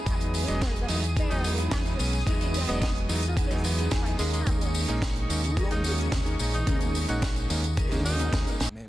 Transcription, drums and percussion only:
0.06 kick, closed hi-hat, tambourine
0.21 closed hi-hat, tambourine
0.34 open hi-hat, tambourine
0.48 closed hi-hat, tambourine
0.61 kick, snare, closed hi-hat, tambourine
0.76 closed hi-hat
0.88 open hi-hat, tambourine
1.03 closed hi-hat, tambourine
1.17 kick, closed hi-hat, tambourine
1.31 closed hi-hat, tambourine
1.44 open hi-hat, tambourine
1.58 closed hi-hat, tambourine
1.71 kick, snare, closed hi-hat, tambourine
1.86 closed hi-hat, tambourine
1.99 open hi-hat, tambourine
2.13 closed hi-hat, tambourine
2.27 kick, closed hi-hat, tambourine
2.41 closed hi-hat, tambourine
2.54 open hi-hat, tambourine
2.69 closed hi-hat, tambourine
2.82 kick, snare, closed hi-hat, tambourine
2.96 closed hi-hat
3.09 open hi-hat, tambourine
3.23 closed hi-hat, tambourine
3.37 kick, closed hi-hat, tambourine
3.51 closed hi-hat, tambourine
3.64 open hi-hat, tambourine
3.78 closed hi-hat, tambourine
3.91 kick, snare, closed hi-hat, tambourine
4.06 closed hi-hat, tambourine
4.19 open hi-hat, tambourine
4.34 closed hi-hat, tambourine
4.47 kick, closed hi-hat, tambourine
4.61 closed hi-hat, tambourine
4.74 open hi-hat, tambourine
4.88 closed hi-hat, tambourine
5.02 kick, snare, closed hi-hat, tambourine
5.16 closed hi-hat
5.30 open hi-hat, tambourine
5.44 closed hi-hat, tambourine
5.57 kick, closed hi-hat, tambourine
5.71 closed hi-hat, tambourine
5.84 open hi-hat, tambourine
5.98 closed hi-hat, tambourine
6.12 kick, snare, closed hi-hat, tambourine
6.26 closed hi-hat, tambourine
6.39 open hi-hat, tambourine
6.54 closed hi-hat, tambourine
6.67 kick, closed hi-hat, tambourine
6.81 closed hi-hat, tambourine
6.95 open hi-hat, tambourine
7.09 closed hi-hat, tambourine
7.22 kick, snare, closed hi-hat, tambourine
7.36 closed hi-hat, tambourine
7.50 open hi-hat, tambourine
7.64 closed hi-hat, tambourine
7.77 kick, closed hi-hat, tambourine
7.92 closed hi-hat, tambourine
8.06 open hi-hat, tambourine
8.19 closed hi-hat, tambourine
8.33 kick, snare, closed hi-hat, tambourine
8.47 closed hi-hat, tambourine
8.60 snare, open hi-hat, tambourine

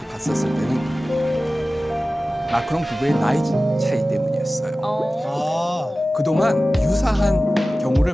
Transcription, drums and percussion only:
6.74 kick, closed hi-hat
7.15 shaker
7.56 finger snap, snare, closed hi-hat
7.95 kick, shaker

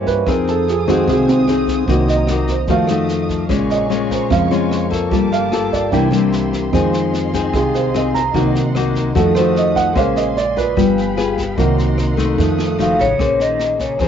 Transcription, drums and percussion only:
0.07 kick, snare
0.27 kick, cross-stick, snare
0.47 snare
0.68 snare
0.87 kick, snare
1.07 kick, cross-stick, snare
1.28 snare
1.48 cross-stick, snare
1.68 kick, snare
1.88 kick, snare
2.08 snare
2.27 cross-stick, snare
2.48 kick, snare
2.67 kick, snare
2.87 cross-stick, snare
3.08 snare
3.29 kick, snare
3.49 kick, cross-stick, snare
3.70 snare
3.91 snare
4.10 kick, snare
4.30 kick, cross-stick, snare
4.51 snare
4.71 cross-stick, snare
4.91 kick, snare
5.11 kick, snare
5.32 snare
5.52 cross-stick, snare
5.72 kick, snare
5.92 kick, snare
6.12 cross-stick, snare
6.32 snare
6.53 kick, snare
6.73 kick, cross-stick, snare
6.93 snare
7.13 snare
7.33 kick, snare
7.53 kick, cross-stick, snare
7.74 snare
7.94 cross-stick, snare
8.14 kick, snare
8.34 kick, snare
8.55 snare
8.75 cross-stick, snare
8.95 kick, snare
9.15 kick, snare
9.35 cross-stick, snare
9.56 snare
9.76 kick, snare
9.96 kick, cross-stick, snare
10.16 snare
10.37 snare
10.57 kick, snare
10.77 kick, cross-stick, snare
10.98 snare
11.18 cross-stick, snare
11.38 kick, snare
11.58 kick, snare
11.78 snare
11.98 cross-stick, snare
12.18 kick, snare
12.38 kick, snare
12.59 cross-stick, snare
12.79 snare
12.99 kick, snare
13.19 kick, cross-stick, snare
13.40 snare
13.59 snare
13.79 kick, snare
13.99 kick, cross-stick, snare

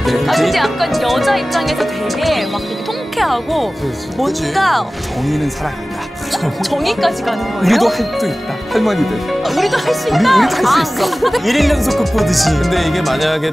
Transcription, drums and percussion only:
0.07 shaker
0.22 high conga
0.36 shaker
0.52 shaker
0.64 cross-stick, shaker
0.92 high conga, shaker
1.10 shaker
1.23 shaker
1.52 shaker
1.66 high conga, shaker
1.80 cross-stick, shaker
2.10 shaker
2.24 low conga, shaker
11.60 kick, shaker
11.90 shaker
12.05 kick, shaker
12.18 cross-stick, shaker
12.47 kick, shaker
12.63 shaker
12.77 shaker
13.06 shaker
13.21 shaker

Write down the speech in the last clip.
그게 근데 약간 여자 입장에서 되게 막 되게 통쾌하고 그렇지. 뭔가 정의는 살아있다. 정의까지 가는 거예요? 우리도 할수 있다. 할머니들. 아, 우리도 할수 있다. 우리 우리도 할수 있어. 일일 연속 극 보듯이. 근데 이게 만약에